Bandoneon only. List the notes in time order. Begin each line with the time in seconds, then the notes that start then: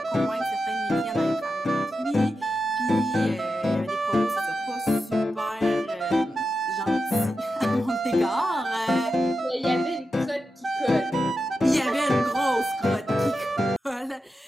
0.04 E5
0.41 G5
0.91 F5
1.17 E5
1.42 D5
1.68 D5
1.92 E5
2.05 F5
2.17 G5
2.42 A5
2.90 A5
3.14 G5
3.39 E5
3.63 E5
3.88 D5
4.37 G5
4.87 F5
5.12 E5
5.37 D5
5.62 D5
5.88 E5
6.00 F5
6.12 G5
6.36 A5
6.86 G5
7.12 F5
7.38 E5
7.63 D5
7.89 F5
8.39 A5
8.65 G5
8.88 F5
9.38 E5
9.64 F5
10.64 G5
11.14 B5
11.37 A5
11.51 G5
11.62 E5
11.86 D5
11.92 E5
11.99 D5
12.34 G5
12.83 F5
13.08 E5
13.33 D5
13.57 F5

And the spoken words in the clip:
convaincre certains de mes clients d'aller travailler avec lui. Puis euh, il y avait des propos, c'est ça, pas super euh, gentils à mon égard. il y avait une crotte qui colle. Il y avait une grosse crotte qui colle.